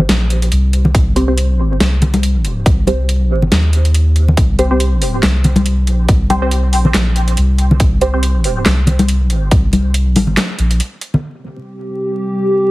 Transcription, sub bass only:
0.09 A#1
0.52 C2
0.95 C2
1.80 C2
2.66 C2
3.52 D#2
4.37 C2
5.23 C2
5.82 B1
6.09 C2
6.68 B1
6.94 A#1
7.37 C2
7.80 C2
8.66 C2
9.51 C2
10.59 A#1

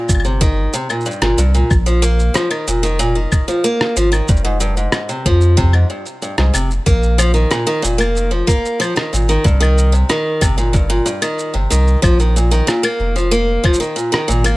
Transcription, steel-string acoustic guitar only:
Already playing: A#2
0.25 C3
0.41 D#3
0.73 C3
0.90 A#2
1.06 G2
1.22 A#2
1.38 G2
1.54 A#2
1.86 F3
2.02 A#3
2.34 F3
2.50 D#3
2.67 A#2
2.83 D#3
2.99 A#2
3.15 D#3
3.48 F3
3.64 A#3
3.97 F3
4.12 D#3
4.29 G2
4.45 G#2
4.60 G2
4.77 G#2
5.09 C3
5.26 F3
5.57 C3
5.74 G#2
5.90 G2
6.22 G2
6.38 G#2
6.54 C3
6.86 A#3
7.18 F3
7.34 D#3
7.51 A#2
7.67 D#3
7.82 A#2
7.98 A#3
8.31 F3
8.47 A#3
8.80 F3
8.96 D#3
9.13 A#2
9.29 D#3
9.44 G2
9.60 D#3
9.92 C3
10.09 D#3
10.41 C3
10.58 A#2
10.73 G2
10.90 A#2
11.06 G2
11.22 D#3
11.54 C3
11.70 D#3
12.02 F3
12.20 D#3
12.36 A#2
12.51 D#3
12.67 A#2
12.83 A#3
13.16 F3
13.31 A#3
13.64 F3
13.80 D#3
13.96 A#2
14.12 D#3
14.28 A#2
14.44 A#3

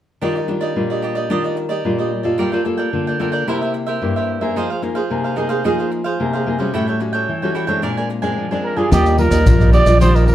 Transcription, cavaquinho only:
0.21 D4 G4 D5 D#5
0.35 G4 D5 D#5
0.48 muted cavaquinho stroke
0.61 G4 D5 D#5
0.90 G4 D5 D#5
1.02 D4 G4 D5 D#5
1.15 G4 D5 D#5
1.30 D4 G4 D5 D#5
1.44 G4 D5 D#5
1.57 muted cavaquinho stroke
1.69 G4 D5 D#5
1.98 G4 D5 D#5
2.23 G4 D5 D#5
2.38 F4 A#4 D5 G5
2.52 A#4 D5 G5
2.65 muted cavaquinho stroke
2.78 A#4 D5 G5
3.07 A#4 D5 G5
3.20 F4 A#4 D5 G5
3.32 A#4 D5 G5
3.48 E4 A#4 C5 E5
3.62 A#4 C5 E5
3.74 muted cavaquinho stroke
3.87 A#4 C5 E5
4.16 A#4 C5 E5
4.41 A#4 C5 E5
4.56 D#4 G#4 C5 F5
4.70 G#4 C5 F5
4.82 muted cavaquinho stroke
4.95 G#4 C5 F5
5.24 G#4 C5 F5
5.36 D#4 G#4 C5 F5
5.49 G#4 C5 F5
5.64 D#4 G#4 C5 F5
5.79 G#4 C5 F5
5.91 muted cavaquinho stroke
6.04 G#4 C5 F5
6.33 G#4 C5 F5
6.59 G#4 C5 F5
6.74 E4 A4 C#5 G5
6.88 A4 C#5 G5
7.00 muted cavaquinho stroke
7.13 A4 C#5 G5
7.42 A4 C#5 G5
7.55 E4 A4 C#5 G5
7.67 A4 C#5 G5
7.82 D4 A#4 D5 G#5
7.97 A#4 D5 G#5
8.10 muted cavaquinho stroke
8.22 A#4 D5 G#5
8.51 A#4 D5 G#5
8.76 A#4 D5 G#5
8.91 D4 G4 D5 D#5
9.06 G4 D5 D#5
9.18 muted cavaquinho stroke
9.31 G4 D5 D#5
9.60 G4 D5 D#5
9.72 D4 G4 D5 D#5
9.85 G4 D5 D#5
10.00 D4 G4 D5 D#5
10.14 G4 D5 D#5
10.27 muted cavaquinho stroke

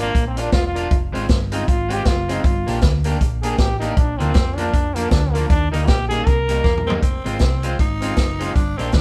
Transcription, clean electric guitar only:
0.00 D4 F4
0.14 muted clean electric guitar stroke
0.37 A#3 D4 F4
0.75 A#3 D4 F4
1.13 G#3 C4 F4
1.52 G#3 C4 F4
1.89 G#3 C4 F4
2.29 G#3 C4 F4
2.67 A#3 D4 G4
3.05 A#3 D4 G4
3.43 A#3 D4 G4
3.80 A#3 D4 G4
4.19 F3 A#3 D4
4.58 F3 A#3 D4
4.96 F3 A#3 D4
5.34 F3 A#3 D4
5.72 G3 A#3 D#4
6.11 G3 A#3 D#4
6.48 G3 A#3 D#4
6.87 G3 A#3 D#4
7.25 G#3 C4 F4
7.63 G#3 C4 F4
8.02 G#3 C4 F4
8.39 G#3 C4 F4
8.78 A#3 D4 G4

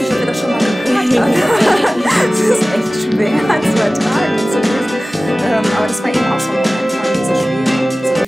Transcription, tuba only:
0.11 B1
1.11 B1
1.36 B2
2.11 D2
3.12 D2
3.37 C2
3.62 B1
3.88 A1
4.12 G1
5.14 G1
5.39 G2
6.14 C2
7.15 C2
7.40 C3
8.15 B1

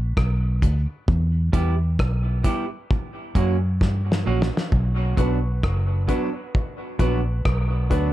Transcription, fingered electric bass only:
Already playing: A#1
0.17 B1
0.63 D2
1.08 E2
1.54 E2
2.00 B1
3.36 F#2
3.81 G2
4.27 A#1
4.72 B1
5.18 B1
5.64 F#1
7.00 A#1
7.46 B1
7.91 D2

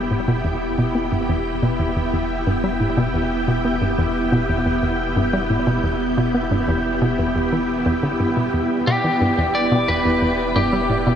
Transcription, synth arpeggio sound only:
Already playing: G3
0.11 A2
0.28 B2
0.45 E2
0.78 B2
0.95 B3
1.12 G2
1.29 E2
1.63 B2
1.80 E2
1.96 E2
2.13 E2
2.47 G2
2.64 G3
2.80 A2
2.97 B2
3.14 E2
3.48 B2
3.65 B3
3.82 G2
3.99 E2
4.32 B2
4.49 E2
4.66 E2
4.83 E2
5.16 G2
5.33 G3
5.50 A2
5.67 B2
5.84 E2
6.17 B2
6.34 B3
6.51 G2
6.68 E2
7.02 B2
7.19 E2
7.36 E2
7.52 E3
7.86 E2
8.03 D3
8.20 G2
8.37 B2
8.54 E2
8.87 B2
9.04 E3
9.21 G2
9.38 E2
9.72 B2
9.89 E2
10.06 E2
10.22 E2
10.56 G2
10.73 G3
10.90 A2
11.07 B2

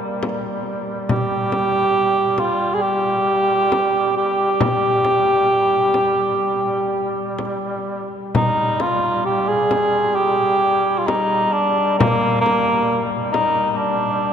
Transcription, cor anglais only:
1.11 G4
2.39 F4
2.74 G#4
2.82 G4
4.17 G4
8.36 D#4
8.81 F4
9.26 G4
9.48 G#4
10.15 G4
10.99 F4
11.07 D#4
11.53 D4
11.99 A#3
12.41 A#3
13.32 D#4
13.71 D#4
13.77 D4

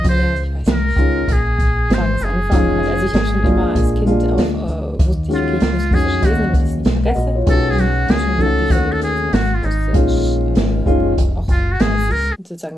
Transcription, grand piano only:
0.97 D#3 G#3 C#4 F4
2.51 D#3 G#3 C#4 F4
3.43 G#3 A#3 D4 F4
4.06 G#3 A#3 D4 F4
5.29 D#3 G#3 C#4 F#4
5.92 D#3 G#3 C#4 F#4
7.05 A#4 F#5
7.15 F#4 D#5
7.35 F4 C#5
7.46 D#3 G#3 C#4 F4
7.53 F#4
8.39 D#3 A3 C#4 F#4
9.93 D#3 G#3 C#4 F4
10.86 D#3 G#3 C#4 F4

